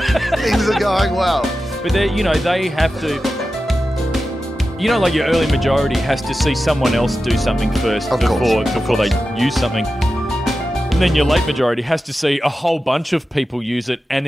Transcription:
Already playing: french horn section C5, tonewheel organ C5
0.08 upright bass A#1, french horn section A#3 D4, tonewheel organ A#3 F4 D5, kick, closed hi-hat, tambourine
0.36 grand piano D3 C4 A4, closed hi-hat, tambourine
0.53 upright bass C2, grand piano A#4, kick, snare, clap, closed hi-hat, tambourine
0.81 closed hi-hat, tambourine
0.98 upright bass D2, grand piano F5, kick, closed hi-hat, tambourine
1.26 upright bass A1, snare, closed hi-hat, tambourine
1.43 upright bass C2, grand piano D5, snare, clap, closed hi-hat, tambourine
1.71 upright bass F#1, grand piano C5, closed hi-hat, tambourine
1.88 upright bass G1, grand piano F3 A3 B3 B4, tonewheel organ B3 G4, french horn section B3 G4, kick, closed hi-hat, tambourine
2.17 closed hi-hat, tambourine
2.34 upright bass B1, kick, snare, clap, closed hi-hat, tambourine
2.62 closed hi-hat, tambourine
2.79 upright bass G1, kick, closed hi-hat, tambourine
3.08 snare, closed hi-hat, tambourine
3.24 upright bass D2, grand piano C5, snare, clap, closed hi-hat, tambourine
3.39 grand piano C#5 D5
3.52 upright bass B1, grand piano E5, closed hi-hat, tambourine
3.68 upright bass C2, tonewheel organ A#3 E4 C5, french horn section A#3 C4 E5, grand piano E5, kick, closed hi-hat, tambourine
3.97 grand piano E3 A#3 D4 C5, closed hi-hat, tambourine
4.14 kick, snare, clap, closed hi-hat, tambourine
4.42 closed hi-hat, tambourine
4.59 upright bass E2, kick, snare, closed hi-hat, tambourine
4.87 upright bass C2, grand piano E3 A#3 D4 D5, snare, closed hi-hat, tambourine
5.04 upright bass D2, snare, clap, tambourine
5.20 grand piano E5
5.32 upright bass E1, snare, tambourine
5.41 snare
5.49 upright bass F1, french horn section F3 A3, tonewheel organ F3 A3, grand piano G3 A3 E4 F5, kick, closed hi-hat, tambourine
5.64 grand piano E5
5.77 grand piano F5, closed hi-hat, tambourine
5.94 upright bass A1, grand piano E5, kick, snare, clap, closed hi-hat, tambourine
6.09 grand piano G5
6.22 grand piano A5, closed hi-hat, tambourine
6.27 grand piano A#5
6.39 upright bass C2, french horn section D#3 A#3 G4, grand piano D#3 A#3 D4 A#5, tonewheel organ D#3 A#3 G4, kick, snare, closed hi-hat, tambourine
6.68 snare, closed hi-hat, tambourine
6.85 upright bass F1, grand piano G3 A3 D#4, french horn section A3 F4, tonewheel organ A3 F4 G4 D#5, snare, clap, closed hi-hat, tambourine
7.13 upright bass E1, closed hi-hat, tambourine
7.30 upright bass F1, grand piano A3 C4 D4 F5, tonewheel organ A3 A4 D5, french horn section A3 D4 A4, kick, closed hi-hat, tambourine
7.58 grand piano G5, closed hi-hat, tambourine
7.75 grand piano F5, kick, snare, clap, closed hi-hat, tambourine
8.03 grand piano E5, closed hi-hat, tambourine
8.20 upright bass D2, grand piano F#3 C4 E4 F#5, french horn section C4 F#4, tonewheel organ C4 F#4, kick, snare, closed hi-hat, tambourine
8.37 grand piano D5
8.48 upright bass C2, grand piano E5, closed hi-hat, tambourine
8.66 upright bass A1, grand piano F#5, snare, clap, closed hi-hat, tambourine
8.94 grand piano D5, closed hi-hat, tambourine
9.11 upright bass G1, french horn section G3 F4 G4, tonewheel organ G3 F4 G4 D5, grand piano A3 A#3 F4 F5, kick, closed hi-hat, tambourine
9.26 grand piano G5
9.39 grand piano A5, closed hi-hat, tambourine
9.56 upright bass A1, grand piano G5, kick, snare, clap, closed hi-hat, tambourine
9.72 grand piano F5
9.84 upright bass A#1, grand piano G5, closed hi-hat, tambourine
10.01 upright bass D2, grand piano A#5, kick, snare, closed hi-hat, tambourine
10.17 grand piano D6
10.29 upright bass C2, grand piano A#5, snare, closed hi-hat, tambourine
10.46 upright bass A#1, grand piano G5, snare, clap, closed hi-hat, tambourine
10.61 grand piano F5
10.74 upright bass B1, grand piano G5, closed hi-hat, tambourine
10.90 upright bass C2, grand piano A#3 D4 E4, french horn section C4 E4, tonewheel organ E4 G4 C5, kick, snare, tambourine
11.06 snare
11.20 tambourine
11.28 snare
11.36 upright bass D2, grand piano A#5, kick, snare, clap, tambourine

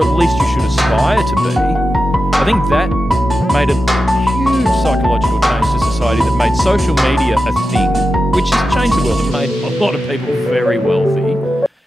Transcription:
Already playing: tine electric piano B2, ambient pad C#3
0.00 808-style bass B1, tine electric piano B3 F#4, felt piano B5, closed hi-hat
0.06 tine electric piano C#5
0.20 felt piano A5, closed hi-hat
0.40 808-style bass B1, felt piano B5, closed hi-hat
0.59 808-style bass B1, closed hi-hat
0.78 clap, closed hi-hat
0.98 felt piano A5, closed hi-hat
1.17 felt piano B5, closed hi-hat
1.36 808-style bass B2, felt piano C#6, closed hi-hat
1.43 closed hi-hat
1.49 tine electric piano F#3, closed hi-hat
1.54 808-style bass F#1, tine electric piano C#4 E4, felt piano F#5
1.61 tine electric piano A#4
1.75 felt piano F#5
1.94 808-style bass F#1, felt piano A#5
2.14 808-style bass F#1, felt piano B5
2.33 felt piano C#6, clap
2.43 808-style bass A#1
2.53 808-style bass F#1, felt piano B5
2.69 808-style bass F#1, tine electric piano F#3 C#4 E4, felt piano C#6
2.74 tine electric piano A#4
2.91 808-style bass F#1
3.06 tine electric piano B2 B3
3.10 808-style bass B1, tine electric piano F#4, felt piano B5, closed hi-hat
3.16 tine electric piano C#5
3.30 felt piano A5, closed hi-hat
3.40 808-style bass F#3
3.49 808-style bass B1, felt piano B5, closed hi-hat
3.69 808-style bass B1, closed hi-hat
3.88 clap, closed hi-hat
4.07 felt piano A5, closed hi-hat
4.27 felt piano B5, closed hi-hat
4.46 felt piano C#6, closed hi-hat
4.53 closed hi-hat
4.59 tine electric piano A3, closed hi-hat
4.64 808-style bass A1, tine electric piano A4 C#5, felt piano A5, closed hi-hat
4.70 tine electric piano E5
4.85 felt piano G5, closed hi-hat
5.04 808-style bass A1, felt piano A5
5.24 808-style bass A1, felt piano B5, closed hi-hat
5.43 felt piano C#6, clap, closed hi-hat
5.62 808-style bass A1, felt piano B5, closed hi-hat
5.82 808-style bass A1, felt piano C#6, closed hi-hat
6.01 808-style bass C#2, open hi-hat
6.16 tine electric piano B2 B3
6.20 808-style bass B1, ambient pad C#3 F#3, tine electric piano F#4, felt piano B5, closed hi-hat
6.25 tine electric piano C#5
6.40 felt piano A5, closed hi-hat
6.59 808-style bass B1, felt piano B5, closed hi-hat
6.78 808-style bass B1, closed hi-hat
6.98 clap, closed hi-hat
7.17 felt piano A5, closed hi-hat
7.37 felt piano B5, closed hi-hat
7.56 808-style bass B2, felt piano C#6, closed hi-hat
7.62 closed hi-hat
7.69 tine electric piano F#3, closed hi-hat
7.74 808-style bass F#1, tine electric piano C#4 E4, felt piano F#5, closed hi-hat
7.80 tine electric piano A#4
7.94 felt piano F#5, closed hi-hat
8.14 808-style bass F#1, felt piano A#5
8.33 808-style bass F#1, felt piano B5, closed hi-hat
8.53 felt piano C#6, clap, closed hi-hat
8.62 808-style bass A#1
8.72 808-style bass F#1, felt piano B5, closed hi-hat
8.78 closed hi-hat
8.85 tine electric piano F#3, closed hi-hat
8.90 808-style bass F#1, tine electric piano C#4 E4 A#4, felt piano C#6, closed hi-hat
8.98 closed hi-hat
9.04 closed hi-hat
9.11 808-style bass F#1, closed hi-hat, open hi-hat
9.17 closed hi-hat
9.24 tine electric piano B2, closed hi-hat
9.28 ambient pad C#3, tine electric piano B3 F#4, felt piano B4, downlifter
9.35 tine electric piano C#5
9.49 felt piano A4
9.69 felt piano B4
10.27 felt piano A4
10.46 felt piano B4
10.66 felt piano C#5
10.80 tine electric piano A3 A4
10.85 felt piano A4, tine electric piano C#5
10.90 tine electric piano E5
11.04 felt piano G4
11.24 felt piano A4
11.43 felt piano B4
11.62 felt piano C#5

